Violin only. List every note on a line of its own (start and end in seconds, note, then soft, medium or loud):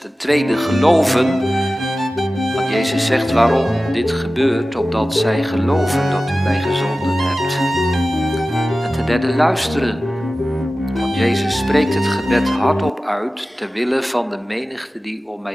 0.50 1.01 D5 medium
1.07 1.41 E5 medium
1.43 1.77 G5 medium
1.80 1.97 G5 medium
1.98 2.06 A5 medium
2.18 2.26 G5 medium
2.37 2.74 G5 medium
2.73 3.28 E5 medium
3.29 3.49 E5 medium
3.47 3.85 C#5 medium
5.72 6.29 F#5 medium
6.27 6.65 G#5 medium
6.64 7.00 A#5 medium
7.01 7.20 A#5 medium
7.19 7.39 C6 medium
7.37 7.56 A#5 medium
7.57 7.95 A#5 medium
7.94 8.51 G5 medium
8.52 8.69 G5 medium
8.71 9.06 F5 medium
10.96 11.54 G5 medium
11.53 11.89 A5 medium
11.90 12.24 A#5 medium
12.27 12.44 A#5 medium
12.46 12.54 C6 medium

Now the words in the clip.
Ten tweede geloven. Want Jezus zegt waarom dit gebeurt, opdat zij geloven dat u mij gezonden hebt. En ten derde luisteren. Want Jezus spreekt het gebed hardop uit ter wille van de menigte die om mij